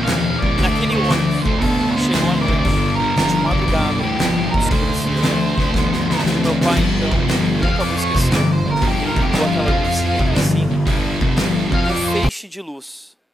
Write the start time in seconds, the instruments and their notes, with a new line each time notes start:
0.04 distorted electric guitar D#3 C#4, lead electric guitar F5, open hi-hat
0.08 picked electric bass D#2, snare
0.38 picked electric bass C#2, lead electric guitar D5, kick
0.43 distorted electric guitar D#3 C#4
0.58 picked electric bass D2, distorted electric guitar D3 A3, kick, open hi-hat
0.92 picked electric bass D2, distorted electric guitar D3 A3, lead electric guitar C#5
1.03 snare
1.09 picked electric bass D2, distorted electric guitar D3 A3, lead electric guitar D5, snare, open hi-hat
1.42 picked electric bass D2, distorted electric guitar D3 A3, lead electric guitar C5, kick
1.58 picked electric bass D2, distorted electric guitar D3 B3, lead electric guitar A4, kick, open hi-hat
1.91 lead electric guitar C5
1.96 distorted electric guitar D3 B3
2.13 picked electric bass D2, distorted electric guitar D3 C4, snare, open hi-hat
2.41 lead electric guitar D5
2.47 distorted electric guitar D3 C4, kick
2.59 lead electric guitar D5
2.65 picked electric bass G1, distorted electric guitar G2 D3, kick, open hi-hat
2.95 lead electric guitar A#4
3.00 distorted electric guitar G2 D3
3.16 picked electric bass G1, distorted electric guitar G2 D3, snare, open hi-hat
3.46 distorted electric guitar G2, lead electric guitar D5
3.51 picked electric bass G1, distorted electric guitar D3, kick
3.68 picked electric bass G1, distorted electric guitar G2 E3, kick, open hi-hat
3.99 picked electric bass D2, distorted electric guitar G2 E3, lead electric guitar G4
4.19 picked electric bass G1, distorted electric guitar G2 F3, snare, open hi-hat
4.51 picked electric bass D#2, lead electric guitar A#4, kick
4.57 distorted electric guitar G2 F3
4.69 picked electric bass D2, distorted electric guitar D3 A3, lead electric guitar C5, kick, open hi-hat
5.04 picked electric bass D2, distorted electric guitar D3 A3
5.16 snare
5.22 picked electric bass D2, distorted electric guitar D3 A3, snare, open hi-hat
5.58 picked electric bass D2, distorted electric guitar D3 A3, kick, snare
5.74 picked electric bass D2, distorted electric guitar D3 B3, kick, snare
5.93 snare
6.10 distorted electric guitar D3 B3, snare
6.19 snare
6.24 picked electric bass D2, distorted electric guitar D3 C4, snare
6.43 snare
6.61 distorted electric guitar D3 C4, snare
6.70 snare
6.76 picked electric bass G1, distorted electric guitar G2 D3 G3, kick, crash
7.12 picked electric bass F1, distorted electric guitar F2 C3 F3, kick
7.28 picked electric bass G1, distorted electric guitar G2 D3 G3, snare, open hi-hat
7.62 picked electric bass F2, distorted electric guitar F3 C4 F4, lead electric guitar F5, kick
7.80 lead electric guitar D5, open hi-hat
7.98 lead electric guitar C#5
8.15 picked electric bass F1, distorted electric guitar F2 C3 F3, lead electric guitar C5, kick
8.31 picked electric bass G1, distorted electric guitar G2 D3, snare, open hi-hat
8.35 lead electric guitar D5
8.53 lead electric guitar C5
8.66 picked electric bass G1, distorted electric guitar G2 D3
8.71 lead electric guitar A#4
8.75 snare
8.82 picked electric bass G1, distorted electric guitar G2 D3 G3, kick, open hi-hat
8.87 lead electric guitar G4
9.05 lead electric guitar A#4
9.16 picked electric bass F1, distorted electric guitar F2 C3 F3, kick
9.22 lead electric guitar G4
9.33 picked electric bass G1, distorted electric guitar G2 D3 G3, snare, open hi-hat
9.40 lead electric guitar F4
9.68 picked electric bass F2, distorted electric guitar F3 C4 F4, kick
9.84 open hi-hat
10.19 picked electric bass F1, distorted electric guitar F2 C3 F3, kick
10.34 picked electric bass G1, distorted electric guitar G2 D3, snare, open hi-hat
10.70 picked electric bass G1, distorted electric guitar G2 D3
10.86 picked electric bass G1, distorted electric guitar G2 D3 G3, kick, open hi-hat
11.20 picked electric bass F1, distorted electric guitar F2 C3 F3, kick
11.37 picked electric bass G1, distorted electric guitar G2 D3 G3, snare, open hi-hat
11.71 picked electric bass F2, distorted electric guitar F3 C4 F4, lead electric guitar F5, kick
11.89 lead electric guitar D5, open hi-hat
12.08 lead electric guitar C5
12.22 picked electric bass F1, distorted electric guitar F2 C3 F3, lead electric guitar C5, kick